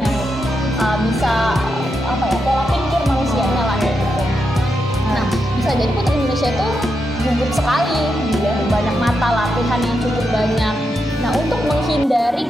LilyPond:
<<
  \new Staff \with { instrumentName = "Lead electric guitar" } { \time 4/4 \key c \mixolydian \tempo 4 = 80 e''8 g''4 f''8 e''4. d''8 | e''4 c''8 bes'8 c''4. r8 | d''8 g''4 f''8 e''4. d''8 | e''4 f''8 g''8 a''4. r8 | }
  \new Staff \with { instrumentName = "Overdriven electric guitar" } { \clef bass \time 4/4 \key c \mixolydian c8 e8 e8 g8 c'8 e8 g8 e'8 | c8 e8 e8 g8 c'8 e8 g8 e'8 | d8 a8 d8 a8 c'8 d8 a8 f'8 | a,8 d8 d8 a8 d'8 d8 a8 e'8 | }
  \new Staff \with { instrumentName = "Picked electric bass" } { \clef bass \time 4/4 \key c \mixolydian c,8 c,8 c,8 c,8 c8 c,8 c,8 c,8 | c,8 c,8 c,8 c,8 c8 c,8 c,8 c,8 | d,8 d,8 d,8 d,8 d8 d,8 d,8 g,,8 | a,,8 a,,8 a,,8 a,,8 a,8 a,,8 a,,8 b,,8 | }
  \new DrumStaff \with { instrumentName = "Drums" } \drummode { \time 4/4 <cymc hho bd>8 hho8 <hho sn>8 hho16 sn16 <hho bd>8 hho8 <hho sn>8 <hho bd>8 | <hho bd>8 hho8 <hho sn>8 hho8 <hho bd>8 hho8 <hho sn>8 <hho bd>8 | <hho bd>8 hho8 <hho sn>8 hho8 <hho bd>8 hho8 <hho sn>8 <hho bd>8 | <hho bd>8 hho8 <hho sn>8 hho16 sn16 <hho bd>8 hho8 <hho sn>8 <hho bd>8 | }
>>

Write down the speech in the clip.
yang uh, bisa apa ya pola pikir manusianya lah kayak gitu. Nah, bisa jadi Putri Indonesia itu gugup sekali, dilihat banyak mata, latihan yang cukup banyak. Nah, untuk menghindari